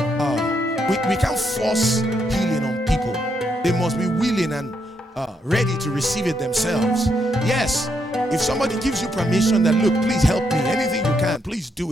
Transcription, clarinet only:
0.00 0.38 D5 medium
0.37 0.78 E5 medium
0.77 1.04 C5 medium
1.03 1.29 B4 medium
1.29 1.39 B4 medium
1.37 1.44 A4 medium
1.43 1.83 B4 medium
1.82 2.11 A4 medium
2.09 2.15 B4 medium
2.14 2.22 A4 medium
2.21 2.35 B4 medium
2.33 2.60 C5 medium
2.61 2.88 C5 medium
2.87 3.15 B4 medium
3.14 3.41 C5 medium
3.39 3.65 B4 medium
3.66 4.94 A4 medium
5.49 6.05 G4 medium
6.03 6.55 B4 medium
6.55 6.84 A4 medium
6.83 7.07 B4 medium
7.08 7.36 B4 medium
7.35 7.48 C5 medium
7.49 7.77 C5 medium
7.75 8.15 D5 medium
8.13 8.42 B4 medium
8.40 8.59 A4 medium
8.59 8.68 B4 soft
8.66 9.18 A4 medium
9.19 9.48 A4 medium
9.46 9.73 B4 medium
9.72 10.26 C5 medium
10.24 10.52 B4 medium
10.51 10.64 C5 medium
10.64 11.05 C5 medium
11.03 11.36 D5 medium

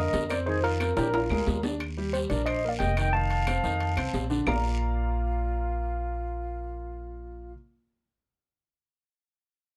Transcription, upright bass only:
0.13 0.91 F2 medium
0.97 1.28 A#1 medium
1.30 1.45 D2 medium
1.47 2.24 D#2 medium
2.30 2.76 A#1 medium
2.80 3.58 F1 medium
3.64 3.94 F2 medium
3.97 4.12 C2 medium
4.13 4.43 A#1 medium
4.46 7.53 A#1 medium

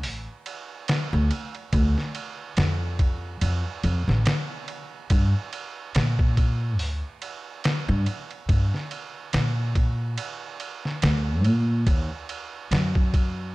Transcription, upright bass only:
0.04 0.25 A1 medium
1.13 1.29 D2 loud
1.73 1.94 D2 loud
2.57 3.39 F2 medium
3.42 3.63 F2 medium
3.84 4.05 F2 medium
4.08 4.24 A1 medium
5.10 5.32 G2 loud
5.96 6.80 A#2 medium
6.80 7.01 D2 medium
7.89 8.05 G2 loud
8.49 8.70 G2 medium
9.33 10.15 A#2 medium
11.03 11.45 D2 medium
11.45 11.83 A#2 medium
11.87 12.08 D#2 loud
12.71 13.54 F#2 medium

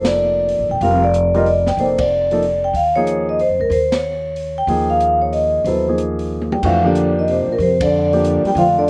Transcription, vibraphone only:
0.07 0.66 D5 medium
0.71 0.76 G5 medium
0.82 1.03 F5 medium
1.04 1.36 D5 medium
1.36 1.47 D#5 medium
1.48 1.66 D5 medium
1.68 1.73 G5 medium
1.80 2.00 C5 medium
2.00 2.66 D5 medium
2.64 2.74 G5 medium
2.76 2.97 F5 medium
2.96 3.25 C#5 medium
3.29 3.34 D#5 medium
3.41 3.59 C5 medium
3.61 3.66 A#4 medium
3.72 3.93 C5 medium
3.93 4.59 C#5 medium
4.58 4.88 G5 medium
4.90 5.20 F5 medium
5.22 5.33 C#5 medium
5.33 5.63 D#5 medium
5.66 5.96 C5 medium
6.52 6.62 G5 medium
6.66 6.84 F5 medium
6.87 7.18 D5 medium
7.19 7.28 D#5 medium
7.31 7.50 C5 medium
7.52 7.56 A#4 medium
7.62 7.82 C5 medium
7.83 8.48 D5 medium
8.48 8.53 G5 medium
8.58 8.67 F5 medium
8.79 8.89 D5 medium

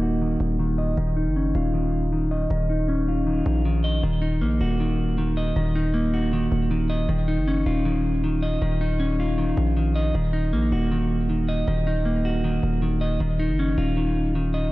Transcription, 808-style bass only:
0.00 0.36 D#1 loud
0.40 0.95 D#1 loud
0.97 1.28 D#1 loud
1.27 1.53 F#1 loud
1.55 2.47 D#1 loud
2.50 3.42 D#1 loud
3.46 4.01 A#1 loud
4.03 4.43 D#1 loud
4.41 4.60 A#1 loud
4.61 5.52 D#1 loud
5.56 6.48 D#1 loud
6.52 7.07 D#1 loud
7.09 7.40 D#1 loud
7.38 7.65 F#1 loud
7.66 8.58 D#1 loud
8.62 9.54 D#1 loud
9.57 10.12 A#1 loud
10.15 10.54 D#1 loud
10.53 10.71 A#1 loud
10.72 11.64 D#1 loud
11.68 12.59 D#1 loud
12.63 13.18 D#1 loud
13.20 13.51 D#1 loud
13.50 13.76 F#1 loud
13.78 14.69 D#1 loud

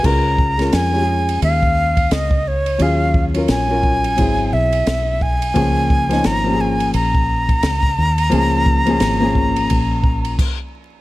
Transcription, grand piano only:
0.00 0.51 G#3 medium
0.00 0.51 C#4 medium
0.00 0.23 F#4 soft
0.00 0.23 B4 medium
0.04 0.52 F4 medium
0.04 0.52 A#4 medium
0.58 0.88 G#3 medium
0.58 0.88 C#4 medium
0.58 0.89 F4 medium
0.58 0.89 A#4 medium
0.92 2.10 G#3 medium
0.92 2.11 C#4 medium
0.92 2.11 F4 medium
0.92 1.00 G4 medium
1.02 2.15 G#4 medium
2.78 3.27 F#3 medium
2.78 3.27 C#4 medium
2.78 3.28 F4 medium
2.78 3.28 G#4 medium
3.34 3.64 F#3 medium
3.34 3.64 C#4 medium
3.34 3.65 F4 medium
3.34 3.65 A#4 medium
3.68 4.15 F#3 medium
3.68 4.18 C#4 medium
3.68 4.18 F4 medium
3.68 4.19 A#4 medium
4.16 5.41 F#3 medium
4.16 5.42 C4 medium
4.16 5.42 E4 medium
4.16 5.43 G#4 medium
5.54 6.02 F3 medium
5.54 6.03 A#3 medium
5.54 6.03 C#4 medium
5.54 6.04 G#4 medium
6.09 6.39 F3 medium
6.09 6.40 A#3 medium
6.09 6.40 C#4 medium
6.09 6.41 D#4 medium
6.44 7.62 F3 medium
6.44 7.62 A#3 medium
6.44 7.63 C#4 medium
6.44 6.52 G4 medium
6.54 7.67 G#4 medium
8.30 8.78 F3 medium
8.30 8.79 A#3 medium
8.30 8.79 C#4 medium
8.30 8.80 G#4 loud
8.85 9.15 F3 medium
8.85 9.16 A#3 medium
8.85 9.17 C#4 medium
8.85 9.17 G#4 medium
9.20 10.38 F3 medium
9.20 10.38 A#3 medium
9.20 10.39 C#4 medium
9.20 10.39 G#4 medium

